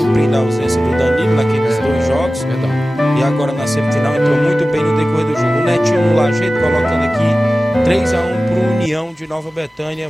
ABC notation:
X:1
M:5/4
L:1/16
Q:1/4=101
K:Am
V:1 name="Clarinet"
G2 A4 B2 A4 c6 z2 | d2 c2 d4 B4 A4 e2 d2 | c2 B4 e2 d4 c2 B2 c4 |]
V:2 name="Harp"
B,4 A2 B,4 A2 C4 E2 C2 | D4 A2 B,4 A2 D4 F2 D2 | B,4 A2 B,4 A2 B,4 E2 C2 |]
V:3 name="Cello" clef=bass
A,,2 z2 E,,4 A,,2 z2 E,,4 C,4 | D,2 z2 A,,4 D,2 z2 A,,4 B,,2 B,, A,, | A,,2 z2 E,,4 A,,2 z2 E,,4 A,,4 |]